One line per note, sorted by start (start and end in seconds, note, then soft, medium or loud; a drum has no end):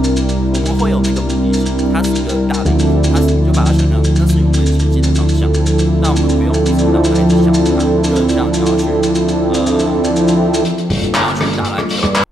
0.00 2.63 C2 medium
0.00 2.37 G3 medium
0.00 2.37 C4 medium
0.00 2.37 D4 medium
0.00 2.38 E4 medium
0.00 2.38 A#4 medium
0.04 shaker medium
0.16 shaker medium
0.29 shaker soft
0.55 shaker medium
0.66 shaker medium
0.79 shaker soft
1.04 shaker medium
1.16 shaker medium
1.30 shaker soft
1.53 shaker medium
1.66 shaker medium
1.79 shaker soft
2.04 shaker medium
2.15 shaker medium
2.29 shaker soft
2.54 shaker medium
2.64 10.63 D2 medium
2.64 6.62 F3 medium
2.64 6.62 C4 medium
2.64 6.62 D4 medium
2.64 6.62 E4 medium
2.64 6.63 A4 medium
2.64 shaker medium
2.79 shaker soft
3.04 shaker medium
3.16 shaker medium
3.28 shaker soft
3.54 shaker medium
3.66 shaker medium
3.79 shaker soft
4.04 shaker medium
4.16 shaker medium
4.29 shaker soft
4.54 shaker medium
4.66 shaker medium
4.79 shaker soft
5.03 shaker medium
5.15 shaker medium
5.29 shaker soft
5.54 shaker medium
5.66 shaker medium
5.79 shaker soft
6.05 shaker medium
6.16 shaker medium
6.29 shaker soft
6.54 shaker medium
6.64 10.62 F3 medium
6.64 10.62 C4 medium
6.64 10.62 D4 medium
6.64 10.63 E4 medium
6.64 10.63 A4 medium
6.64 shaker medium
6.79 shaker soft
7.04 shaker medium
7.15 shaker medium
7.30 shaker soft
7.54 shaker medium
7.66 shaker medium
7.80 shaker soft
8.04 shaker medium
8.16 shaker medium
8.29 shaker soft
8.54 shaker medium
8.66 shaker medium
8.79 shaker soft
9.03 shaker medium
9.15 shaker medium
9.29 shaker soft
9.54 shaker medium
9.66 shaker medium
9.79 shaker soft
10.04 shaker medium
10.16 shaker medium
10.28 shaker medium
10.54 shaker medium
10.65 closed hi-hat medium
10.78 closed hi-hat soft
10.90 10.99 G1 medium
10.90 11.05 G3 medium
10.90 11.05 A#3 medium
10.90 11.05 D4 medium
10.90 11.05 F4 medium
10.90 11.05 A4 loud
10.90 open hi-hat loud
11.03 11.59 G1 medium
11.03 closed hi-hat medium
11.15 clap loud
11.15 closed hi-hat medium
11.28 11.51 G3 medium
11.28 11.51 A#3 medium
11.28 11.51 D4 medium
11.28 11.52 F4 medium
11.28 11.52 A4 medium
11.28 closed hi-hat medium
11.40 cross-stick medium
11.40 open hi-hat loud
11.53 closed hi-hat medium
11.65 closed hi-hat medium
11.78 11.92 G3 medium
11.78 11.92 A#3 medium
11.78 11.92 D4 medium
11.78 11.92 F4 medium
11.78 11.93 A4 medium
11.78 cross-stick medium
11.90 open hi-hat loud
12.03 12.20 G2 medium
12.03 cross-stick medium
12.03 closed hi-hat medium
12.15 12.24 G3 medium
12.15 12.24 A#3 medium
12.15 12.24 D4 medium
12.15 12.24 F4 medium
12.15 12.24 C5 medium
12.15 clap loud
12.15 closed hi-hat medium